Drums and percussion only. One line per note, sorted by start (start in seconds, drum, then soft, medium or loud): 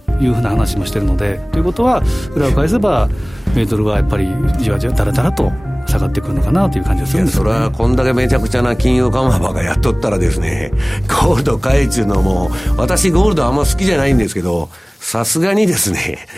0.08 kick loud
0.08 crash loud
0.20 closed hi-hat medium
0.33 closed hi-hat medium
0.45 closed hi-hat medium
0.57 kick loud
0.57 snare loud
0.69 closed hi-hat medium
0.81 closed hi-hat medium
0.93 closed hi-hat medium
1.05 kick loud
1.05 closed hi-hat medium
1.17 closed hi-hat medium
1.29 closed hi-hat medium
1.41 closed hi-hat medium
1.53 kick loud
1.53 snare loud
1.53 clap medium
1.66 closed hi-hat medium
1.77 open hi-hat medium
1.90 closed hi-hat medium
2.02 kick loud
2.02 closed hi-hat medium
2.14 closed hi-hat medium
2.26 closed hi-hat medium
2.38 closed hi-hat medium
2.50 kick loud
2.50 snare loud
2.62 closed hi-hat medium
2.74 closed hi-hat medium
2.86 closed hi-hat medium
2.98 kick loud
2.98 closed hi-hat medium
3.11 closed hi-hat soft
3.23 closed hi-hat medium
3.35 closed hi-hat medium
3.47 kick loud
3.47 snare loud
3.47 clap medium
3.59 closed hi-hat medium
3.71 open hi-hat medium
3.83 closed hi-hat medium
3.95 kick loud
3.95 closed hi-hat medium
4.07 closed hi-hat medium
4.20 closed hi-hat medium
4.32 closed hi-hat medium
4.44 kick loud
4.44 snare loud
4.56 closed hi-hat medium
4.68 closed hi-hat medium
4.80 closed hi-hat soft
4.92 kick loud
4.92 closed hi-hat medium
5.04 closed hi-hat soft
5.16 closed hi-hat medium
5.29 closed hi-hat medium
5.41 kick loud
5.41 snare loud
5.41 clap medium
5.53 closed hi-hat medium
5.64 open hi-hat medium
5.77 closed hi-hat medium
5.89 kick loud
5.89 closed hi-hat medium
6.01 closed hi-hat medium
6.13 closed hi-hat medium
6.25 closed hi-hat medium
6.37 kick loud
6.37 snare loud
6.49 closed hi-hat medium
6.61 closed hi-hat medium
6.73 closed hi-hat medium
6.86 kick loud
6.86 closed hi-hat medium
6.98 closed hi-hat medium
7.10 closed hi-hat medium
7.22 closed hi-hat medium
7.34 kick loud
7.34 snare loud
7.34 clap medium
7.46 closed hi-hat medium
7.58 closed hi-hat medium
7.70 closed hi-hat medium
7.82 kick loud
7.82 closed hi-hat medium
7.94 closed hi-hat medium
8.07 closed hi-hat medium
8.19 closed hi-hat medium
8.31 kick loud
8.31 snare loud
8.43 closed hi-hat medium
8.55 closed hi-hat medium
8.67 closed hi-hat medium
8.79 kick loud
8.79 closed hi-hat medium
8.91 closed hi-hat medium
9.03 closed hi-hat medium
9.16 closed hi-hat medium
9.28 kick loud
9.28 snare loud
9.28 clap medium
9.40 closed hi-hat medium
9.52 open hi-hat medium
9.64 closed hi-hat medium
9.76 kick loud
9.76 closed hi-hat medium
9.88 closed hi-hat medium
10.00 closed hi-hat medium
10.12 closed hi-hat medium
10.24 kick loud
10.24 snare loud
10.37 closed hi-hat medium
10.49 closed hi-hat medium
10.61 closed hi-hat medium
10.73 kick loud
10.73 closed hi-hat medium
10.85 closed hi-hat medium
10.97 closed hi-hat medium
11.09 closed hi-hat medium
11.21 kick loud
11.21 snare loud
11.21 clap medium
11.33 closed hi-hat medium
11.45 open hi-hat medium
11.58 closed hi-hat medium
11.69 kick loud
11.69 closed hi-hat medium
11.81 closed hi-hat medium
11.94 closed hi-hat medium
12.06 closed hi-hat medium
12.18 kick loud
12.18 snare loud
12.30 closed hi-hat medium
12.42 closed hi-hat medium
12.54 closed hi-hat medium
12.66 kick loud
12.66 closed hi-hat medium
12.78 closed hi-hat soft
12.90 closed hi-hat medium
13.03 closed hi-hat medium
13.15 kick loud
13.15 snare loud
13.15 clap medium
13.27 closed hi-hat medium
13.39 open hi-hat medium
13.51 closed hi-hat medium
13.63 kick loud
13.63 closed hi-hat medium
13.75 closed hi-hat medium
13.87 closed hi-hat medium
13.99 closed hi-hat medium
14.11 kick loud
14.11 snare loud